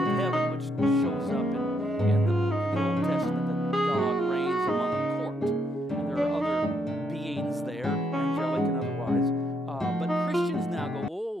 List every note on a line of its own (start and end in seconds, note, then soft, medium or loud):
0.00 0.32 F#4 loud
0.05 1.00 B2 medium
0.05 0.74 D#3 medium
0.05 0.74 G#3 medium
0.05 0.74 C#4 medium
0.33 0.46 D#4 medium
0.78 1.22 D#3 medium
0.78 1.23 G#3 medium
0.78 1.23 C#4 medium
0.82 1.09 C#4 medium
1.02 1.97 F#2 medium
1.07 1.29 B3 medium
1.27 1.96 D#3 medium
1.27 1.96 G#3 medium
1.27 1.56 A#3 medium
1.27 1.96 C#4 medium
1.55 1.77 B3 medium
1.79 2.28 G#3 medium
1.99 2.94 G#2 medium
1.99 2.48 F#3 medium
1.99 2.48 B3 medium
1.99 2.48 C#4 medium
2.26 2.53 F4 medium
2.51 2.74 D#4 medium
2.72 3.17 F3 medium
2.72 3.17 B3 medium
2.72 3.04 C#4 medium
2.72 3.17 D#4 medium
2.96 3.92 C#3 medium
3.02 3.25 D#4 medium
3.21 3.90 F3 medium
3.21 3.90 B3 medium
3.21 3.72 B3 medium
3.21 3.90 D#4 medium
3.73 4.00 G#4 loud
3.94 4.89 F#3 medium
3.94 4.63 A#3 medium
3.94 4.63 D#4 medium
3.94 4.63 G#4 medium
3.98 4.21 F#4 medium
4.20 4.48 F4 medium
4.47 4.70 F#4 medium
4.67 5.36 A#3 medium
4.67 5.36 D#4 medium
4.67 5.41 D#4 medium
4.67 5.36 G#4 medium
4.92 5.87 C#3 medium
5.41 5.72 A#3 medium
5.41 5.72 D#4 medium
5.41 5.73 G#4 medium
5.89 6.84 F2 medium
5.89 6.38 D#3 medium
5.89 6.38 A3 medium
5.89 6.38 D4 medium
6.16 6.43 D4 medium
6.41 6.64 D#4 medium
6.62 7.31 D#3 medium
6.62 7.32 A3 medium
6.62 7.32 D4 medium
6.87 7.82 C3 medium
7.36 7.67 D#3 medium
7.36 7.67 A3 medium
7.36 7.67 D4 medium
7.84 8.79 E3 medium
7.84 8.53 G#3 medium
7.84 8.53 C#4 soft
7.84 8.53 F#4 medium
8.13 8.39 C#4 medium
8.37 8.59 D#4 medium
8.56 9.02 G#3 medium
8.56 9.02 C#4 medium
8.56 9.02 F#4 medium
8.81 9.77 B2 medium
9.07 9.76 G#3 medium
9.07 9.76 C#4 medium
9.07 9.76 F#4 medium
9.80 10.75 F3 medium
9.80 10.28 A3 medium
9.80 10.28 D#4 medium
9.80 10.29 F#4 medium
10.09 10.29 D#4 medium
10.34 10.47 F4 medium
10.54 10.98 A3 medium
10.54 10.98 D#4 medium
10.54 10.98 F#4 medium
10.77 11.08 C3 medium
11.02 11.08 A3 medium
11.02 11.08 D#4 medium
11.02 11.08 F#4 medium